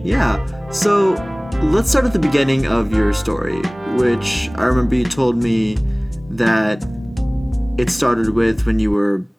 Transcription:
0.00 0.13 A#3 medium
0.00 0.11 D4 medium
0.11 0.38 C2 loud
0.11 1.87 C3 medium
0.11 0.40 A#3 loud
0.11 0.40 E4 loud
0.11 0.40 G4 loud
0.11 0.40 A#4 loud
0.11 kick loud
0.11 closed hi-hat medium
0.46 2.23 E3 medium
0.46 shaker medium
0.67 0.78 G3 medium
0.67 0.78 C4 medium
0.67 0.78 E4 medium
0.67 0.78 G4 medium
0.81 1.48 E3 loud
0.81 2.58 G3 medium
0.81 1.48 A#3 loud
0.81 1.48 C4 loud
0.81 1.48 E4 loud
0.81 snare loud
0.81 closed hi-hat medium
1.16 1.44 A#1 medium
1.16 1.86 A#3 loud
1.16 shaker medium
1.52 1.79 C2 medium
1.52 1.81 G3 loud
1.52 2.93 C4 medium
1.52 1.81 C4 loud
1.52 1.81 E4 loud
1.52 1.81 G4 loud
1.52 kick medium
1.52 closed hi-hat medium
1.87 2.16 E3 medium
1.87 2.93 A#3 medium
1.87 2.16 A#3 medium
1.87 2.16 C4 medium
1.87 2.16 E4 medium
1.87 kick medium
1.87 shaker medium
2.23 2.51 G3 loud
2.23 2.51 C4 loud
2.23 2.51 E4 loud
2.23 2.51 G4 loud
2.23 snare loud
2.23 closed hi-hat medium
2.59 2.85 F#1 loud
2.59 shaker medium
2.93 3.20 G1 loud
2.93 4.70 G2 medium
2.93 3.21 C4 loud
2.93 3.21 F4 loud
2.93 3.21 A4 loud
2.93 3.21 C5 loud
2.93 kick loud
2.93 closed hi-hat medium
3.29 5.05 F3 medium
3.29 shaker medium
3.49 3.61 A#3 medium
3.49 3.61 F4 medium
3.49 3.61 G4 medium
3.49 3.61 A#4 medium
3.64 5.40 G3 medium
3.64 4.66 G3 loud
3.64 4.66 A#3 loud
3.64 4.66 D4 loud
3.64 4.66 G4 loud
3.64 snare loud
3.64 closed hi-hat medium
3.98 4.26 G1 loud
3.98 4.69 A#3 medium
3.98 shaker medium
4.34 4.62 D2 medium
4.34 5.75 D4 medium
4.34 snare soft
4.34 closed hi-hat medium
4.70 5.76 A#3 medium
4.70 kick medium
4.70 shaker medium
5.05 snare loud
5.05 closed hi-hat medium
5.41 5.68 B1 loud
5.41 shaker medium
5.76 6.03 C2 loud
5.76 7.52 C3 medium
5.76 kick loud
5.76 closed hi-hat medium
6.11 7.87 E3 medium
6.11 shaker medium
6.46 8.22 G3 medium
6.46 snare loud
6.46 closed hi-hat medium
6.81 7.09 A#1 loud
6.81 7.51 A#3 loud
6.81 shaker medium
7.17 7.44 C2 medium
7.17 8.58 C4 medium
7.17 kick medium
7.17 closed hi-hat medium
7.52 8.58 A#3 medium
7.52 kick medium
7.52 shaker medium
7.87 snare loud
7.87 closed hi-hat medium
8.23 8.50 F#1 loud
8.23 shaker medium
8.58 8.94 G2 medium
8.58 kick loud
8.58 closed hi-hat medium

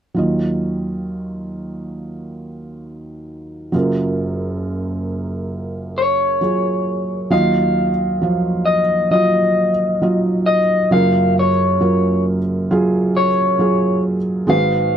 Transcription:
0.14 3.70 D#2 soft
0.14 3.70 D#3 soft
0.14 3.69 F#3 soft
0.14 3.70 F4 soft
0.18 3.71 D#5 soft
3.72 7.28 F#1 soft
3.72 7.28 F#2 soft
3.72 6.37 F#3 soft
3.72 6.38 F4 soft
3.72 6.39 A#4 medium
5.98 7.31 C#5 medium
6.41 7.29 F#3 soft
6.41 7.30 F4 soft
6.41 7.33 G#4 soft
7.30 10.88 D#2 soft
7.30 10.87 D#3 soft
7.30 7.89 F#3 medium
7.30 7.90 F4 medium
7.30 7.90 D#5 medium
7.30 8.65 F5 medium
8.21 8.80 F3 soft
8.21 8.80 F#3 soft
8.21 8.80 F5 soft
8.65 9.10 D#5 medium
9.11 9.69 F#3 soft
9.11 9.70 F4 soft
9.11 10.43 D#5 medium
9.11 9.70 D#5 medium
10.02 10.59 F#3 medium
10.02 10.60 F4 soft
10.02 10.60 D#5 medium
10.46 10.92 D#5 medium
10.91 14.45 F#1 soft
10.91 14.45 F#2 soft
10.91 11.49 F#3 medium
10.91 11.49 F4 medium
10.91 11.50 A#4 medium
10.91 11.34 F5 medium
11.39 12.23 C#5 medium
11.81 12.38 F#3 soft
11.81 12.38 F4 soft
11.81 12.39 A#4 medium
12.71 13.28 F#3 medium
12.71 13.28 F4 medium
12.71 13.28 G#4 medium
13.17 14.01 C#5 medium
13.59 14.16 F#3 medium
13.59 14.17 F4 soft
13.59 14.17 G#4 medium
14.47 14.97 G#1 soft
14.47 14.97 G#2 medium
14.47 14.97 G#3 medium
14.47 14.97 F#4 medium
14.47 14.97 B4 medium
14.47 14.97 F5 medium

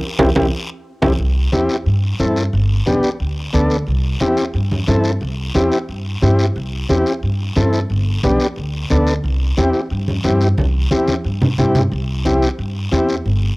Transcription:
0.19 0.31 C2 medium
0.19 0.30 C4 loud
0.19 0.30 E4 loud
0.19 0.30 G4 loud
0.19 high conga loud
0.19 high timbale loud
0.35 0.48 C2 medium
0.35 0.46 C4 loud
0.35 0.46 E4 loud
0.35 0.47 G4 loud
0.35 high conga medium
0.35 high timbale loud
0.35 long guiro medium
1.02 1.15 C2 medium
1.02 1.13 C4 medium
1.02 1.13 E4 loud
1.02 1.13 G4 loud
1.02 high conga loud
1.02 high timbale medium
1.02 long guiro loud
1.19 1.46 C2 medium
1.19 long guiro medium
1.52 1.66 E2 medium
1.52 1.76 C4 medium
1.52 1.76 E4 medium
1.52 1.76 G4 medium
1.52 high conga medium
1.52 short guiro medium
1.69 short guiro medium
1.86 2.13 G2 medium
1.86 long guiro medium
2.19 2.46 G2 loud
2.19 2.43 C4 medium
2.19 2.43 E4 medium
2.19 2.43 A4 medium
2.19 high conga medium
2.19 short guiro medium
2.36 short guiro medium
2.53 2.80 G1 medium
2.53 long guiro medium
2.86 3.00 B1 medium
2.86 3.10 B3 medium
2.86 3.10 D4 medium
2.86 3.10 G4 medium
2.86 high conga medium
2.86 short guiro medium
3.03 short guiro medium
3.20 3.47 D2 medium
3.20 long guiro medium
3.53 3.81 D2 loud
3.53 3.77 B3 medium
3.53 3.77 D4 medium
3.53 3.77 A4 medium
3.53 high conga medium
3.53 short guiro medium
3.70 short guiro medium
3.87 4.14 C2 medium
3.87 long guiro medium
4.20 4.34 E2 medium
4.20 4.44 C4 medium
4.20 4.44 E4 medium
4.20 4.45 G4 medium
4.20 high conga medium
4.20 short guiro medium
4.37 short guiro medium
4.54 4.81 G2 medium
4.54 long guiro medium
4.72 high conga medium
4.87 5.15 G2 medium
4.87 5.11 C4 medium
4.87 5.12 E4 medium
4.87 5.12 A4 medium
4.87 high conga medium
4.87 short guiro medium
5.04 short guiro medium
5.21 5.48 C2 medium
5.21 long guiro medium
5.55 5.69 E2 medium
5.55 5.78 C4 medium
5.55 5.78 E4 medium
5.55 5.79 G4 medium
5.55 high conga medium
5.55 short guiro medium
5.72 short guiro medium
5.89 6.16 G2 medium
5.89 long guiro medium
6.22 6.49 G2 medium
6.22 6.45 C4 medium
6.22 6.46 E4 medium
6.22 6.46 G4 medium
6.22 high conga medium
6.22 short guiro medium
6.39 short guiro medium
6.56 6.83 C2 medium
6.56 long guiro medium
6.89 7.03 E2 medium
6.89 7.13 C4 medium
6.89 7.13 E4 medium
6.89 7.13 G4 medium
6.89 high conga medium
6.89 short guiro medium
7.06 short guiro medium
7.23 7.50 G2 medium
7.23 long guiro medium
7.56 7.83 G2 medium
7.56 7.80 C4 medium
7.56 7.80 E4 medium
7.56 7.80 A4 medium
7.56 high conga medium
7.56 short guiro medium
7.73 short guiro medium
7.90 8.17 G1 medium
7.90 long guiro medium
8.23 8.37 B1 medium
8.23 8.47 B3 medium
8.23 8.47 D4 medium
8.23 8.47 G4 medium
8.23 high conga medium
8.23 short guiro medium
8.40 short guiro medium
8.56 8.84 D2 medium
8.56 long guiro medium
8.90 9.17 D2 loud
8.90 9.14 B3 medium
8.90 9.14 D4 medium
8.90 9.14 A4 medium
8.90 high conga medium
8.90 short guiro medium
9.07 short guiro medium
9.24 9.51 C2 medium
9.24 long guiro medium
9.57 9.71 E2 medium
9.57 9.81 C4 medium
9.57 9.81 E4 medium
9.57 9.81 G4 medium
9.57 high conga medium
9.57 short guiro medium
9.73 short guiro medium
9.90 10.18 G2 medium
9.90 long guiro medium
10.08 high conga medium
10.24 10.51 G2 loud
10.24 10.48 C4 medium
10.24 10.48 E4 medium
10.24 10.48 G4 medium
10.24 high conga medium
10.24 short guiro medium
10.41 short guiro medium
10.57 10.85 C2 medium
10.57 high conga medium
10.57 long guiro medium
10.91 11.05 E2 medium
10.91 11.14 C4 medium
10.91 11.15 E4 medium
10.91 11.15 G4 medium
10.91 high conga medium
10.91 short guiro medium
11.07 high conga medium
11.07 short guiro medium
11.24 11.52 G2 medium
11.24 long guiro medium
11.41 low conga medium
11.58 11.85 G2 medium
11.58 11.82 C4 medium
11.58 11.82 E4 medium
11.58 11.82 G4 medium
11.58 low conga medium
11.58 short guiro medium
11.75 low conga medium
11.75 short guiro medium
11.91 12.45 C2 medium
11.91 long guiro medium
12.25 12.49 C4 medium
12.25 12.49 E4 medium
12.25 12.49 G4 medium
12.25 high conga medium
12.25 short guiro medium
12.42 short guiro medium
12.59 12.86 G2 medium
12.59 long guiro medium
12.92 13.19 E2 loud
12.92 13.15 C4 medium
12.92 13.16 E4 medium
12.92 13.16 G4 medium
12.92 high conga medium
12.92 short guiro medium
13.09 short guiro medium
13.26 13.57 G1 medium
13.26 long guiro medium

